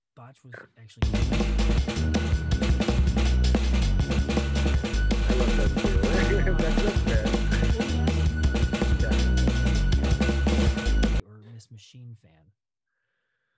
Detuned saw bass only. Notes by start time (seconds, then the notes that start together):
1.02 G#1
1.96 D#2
2.52 B1
2.88 B1
3.81 F#1
3.99 C#2
4.92 G#1
5.48 E1
5.85 E1
6.22 G1
6.40 D1
6.96 G#1
7.89 D#2
8.44 B1
8.81 B1
9.74 F#1
9.93 C#2
10.85 G#1